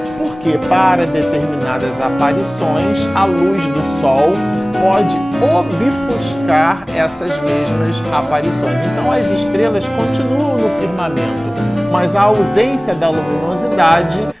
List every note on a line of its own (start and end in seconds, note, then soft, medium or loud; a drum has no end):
0.00 0.39 G1 medium
0.00 0.61 G2 soft
0.00 0.59 F3 soft
0.00 0.59 B3 medium
0.00 0.60 D#4 medium
0.04 snare soft
0.24 snare soft
0.43 0.61 A#1 medium
0.43 1.06 C4 medium
0.43 kick soft
0.43 snare soft
0.62 1.17 C2 loud
0.62 1.38 C3 medium
0.62 1.18 E3 soft
0.62 1.18 D4 medium
0.62 kick medium
0.62 cross-stick medium
0.62 snare soft
0.82 snare soft
1.01 1.43 D4 medium
1.01 snare soft
1.21 1.39 G2 medium
1.21 1.57 E3 medium
1.21 1.57 B3 medium
1.21 1.58 D4 medium
1.21 kick soft
1.21 cross-stick medium
1.21 snare soft
1.40 1.77 G2 medium
1.40 2.17 G2 medium
1.40 1.83 B3 medium
1.40 kick medium
1.40 snare soft
1.60 1.77 E3 medium
1.60 1.77 B3 medium
1.60 1.77 D4 medium
1.60 snare soft
1.80 2.16 C2 medium
1.80 2.18 E3 medium
1.80 2.18 B3 medium
1.80 2.02 C4 medium
1.80 2.18 D4 medium
1.80 cross-stick medium
1.80 snare soft
1.99 2.41 C#4 medium
1.99 kick soft
1.99 snare soft
2.19 2.74 B1 loud
2.19 2.95 B2 medium
2.19 2.44 D#3 medium
2.19 2.45 A3 medium
2.19 2.45 C#4 medium
2.19 kick medium
2.19 snare soft
2.39 2.81 D#4 loud
2.39 snare soft
2.58 2.84 D#3 medium
2.58 2.84 A3 medium
2.58 2.84 C#4 medium
2.58 cross-stick medium
2.58 snare soft
2.78 2.96 F#2 medium
2.78 3.57 C#4 loud
2.78 kick soft
2.78 snare soft
2.97 3.34 F#2 medium
2.97 3.74 F#2 medium
2.97 3.73 D#3 medium
2.97 3.73 A3 medium
2.97 3.73 C#4 medium
2.97 kick medium
2.97 cross-stick medium
2.97 snare soft
3.17 snare soft
3.36 3.73 D#2 medium
3.36 snare soft
3.56 4.11 C#4 medium
3.56 kick soft
3.56 snare soft
3.75 4.30 E2 loud
3.75 4.52 E3 medium
3.75 4.31 G#3 medium
3.75 4.31 D#4 medium
3.75 4.32 F#4 medium
3.75 kick medium
3.75 cross-stick medium
3.75 snare soft
3.95 snare soft
4.14 4.56 D#4 medium
4.14 snare soft
4.34 4.52 B1 medium
4.34 4.70 G#3 medium
4.34 4.70 D#4 medium
4.34 4.71 F#4 medium
4.34 kick soft
4.34 cross-stick medium
4.34 snare soft
4.53 4.90 B1 medium
4.53 4.96 B3 medium
4.53 kick medium
4.53 snare soft
4.73 4.90 G#3 medium
4.73 4.90 D#4 medium
4.73 4.90 F#4 medium
4.73 snare soft
4.92 5.29 A#1 medium
4.92 5.19 G#3 medium
4.92 5.32 C#4 medium
4.92 5.19 D#4 medium
4.92 5.19 F#4 medium
4.92 cross-stick medium
4.92 snare soft
5.12 kick soft
5.12 snare soft
5.31 5.86 A1 loud
5.31 6.08 A2 medium
5.31 5.68 G3 medium
5.31 5.68 C#4 medium
5.31 5.73 D#4 medium
5.31 5.68 F4 medium
5.31 kick medium
5.31 snare soft
5.51 snare soft
5.70 5.96 G3 soft
5.70 6.13 C#4 medium
5.70 5.96 C#4 soft
5.70 5.97 F4 medium
5.70 cross-stick medium
5.70 snare soft
5.90 6.08 F2 medium
5.90 kick soft
5.90 snare soft
6.09 6.28 F2 medium
6.09 6.86 A2 medium
6.09 6.62 G3 soft
6.09 6.32 C4 medium
6.09 6.62 C#4 medium
6.09 6.63 F4 medium
6.09 kick medium
6.09 cross-stick medium
6.09 snare soft
6.29 6.47 A1 medium
6.29 6.69 C#4 medium
6.29 snare soft
6.49 6.66 C2 medium
6.49 snare soft
6.68 6.85 C#2 medium
6.68 kick soft
6.68 snare soft
6.87 7.42 D2 loud
6.87 7.64 D3 medium
6.87 7.26 F3 medium
6.87 7.27 C4 soft
6.87 7.27 E4 medium
6.87 kick medium
6.87 cross-stick medium
6.87 snare soft
7.07 snare soft
7.27 7.69 D4 loud
7.27 snare soft
7.46 7.64 A1 medium
7.46 8.01 F3 medium
7.46 8.02 E4 medium
7.46 kick soft
7.46 cross-stick medium
7.46 snare soft
7.65 8.02 A1 medium
7.65 8.42 A2 medium
7.65 8.07 B3 medium
7.65 kick medium
7.65 snare soft
7.84 snare soft
8.04 8.41 A1 medium
8.04 8.31 F3 medium
8.04 8.31 C4 medium
8.04 8.28 C4 medium
8.04 8.31 E4 medium
8.04 cross-stick medium
8.04 snare soft
8.24 8.64 D4 loud
8.24 kick soft
8.24 snare soft
8.43 8.98 B1 loud
8.43 9.20 B2 medium
8.43 8.69 F3 medium
8.43 8.69 A3 medium
8.43 8.69 D4 medium
8.43 kick medium
8.43 snare soft
8.63 9.01 E4 loud
8.63 snare soft
8.82 9.19 F3 medium
8.82 9.19 A3 medium
8.82 9.19 D4 medium
8.82 cross-stick medium
8.82 snare soft
9.01 9.20 F2 medium
9.01 9.77 D4 loud
9.01 kick soft
9.01 snare soft
9.21 9.58 A#1 medium
9.21 9.98 A#2 medium
9.21 9.74 E3 medium
9.21 9.75 G#3 medium
9.21 9.75 D4 medium
9.21 kick medium
9.21 cross-stick medium
9.21 snare soft
9.41 snare soft
9.60 9.97 F2 medium
9.60 snare soft
9.80 10.41 C4 medium
9.80 kick soft
9.80 snare soft
9.99 10.54 A1 loud
9.99 10.75 A2 medium
9.99 10.39 G3 medium
9.99 10.39 C4 medium
9.99 10.39 E4 medium
9.99 kick medium
9.99 cross-stick medium
9.99 snare soft
10.19 snare soft
10.39 10.81 D4 medium
10.39 snare soft
10.58 10.76 E2 medium
10.58 11.13 G3 medium
10.58 11.14 E4 medium
10.58 kick soft
10.58 cross-stick medium
10.58 snare soft
10.78 11.14 E2 medium
10.78 11.54 E3 medium
10.78 11.18 B3 medium
10.78 kick medium
10.78 snare soft
10.98 snare soft
11.16 11.53 A1 medium
11.16 11.43 G3 medium
11.16 11.43 C4 medium
11.16 11.38 C4 medium
11.16 11.43 E4 medium
11.16 cross-stick medium
11.16 snare soft
11.36 11.75 A#3 medium
11.36 kick soft
11.36 snare soft
11.56 12.10 A#1 loud
11.56 12.32 A#2 medium
11.56 11.81 G#3 medium
11.56 11.81 C4 soft
11.56 11.81 D4 medium
11.56 kick medium
11.56 snare soft
11.75 12.12 D4 medium
11.75 snare soft
11.94 12.20 G#3 soft
11.94 12.20 C4 soft
11.94 12.20 D4 medium
11.94 cross-stick medium
11.94 snare soft
12.14 12.32 C2 medium
12.14 12.89 C4 medium
12.14 kick soft
12.14 snare soft
12.33 12.70 D2 medium
12.33 13.10 D3 medium
12.33 13.09 A3 medium
12.33 13.09 C4 medium
12.33 13.09 F#4 medium
12.33 kick medium
12.33 cross-stick medium
12.33 snare soft
12.53 snare soft
12.73 13.09 D2 medium
12.73 snare soft
12.92 kick soft
12.92 snare soft
13.12 13.30 G1 medium
13.12 13.88 G2 soft
13.12 13.67 F#3 medium
13.12 13.52 B3 medium
13.12 13.67 B3 medium
13.12 13.68 D4 medium
13.31 13.85 G1 medium
13.51 13.91 D4 medium
13.71 14.26 F#3 medium
13.71 14.26 B3 medium
13.71 14.26 D4 medium
13.90 14.32 D2 medium
13.90 14.32 D3 medium
13.90 14.16 E4 medium
14.15 14.32 D4 medium
14.29 14.32 F#3 medium
14.29 14.32 B3 medium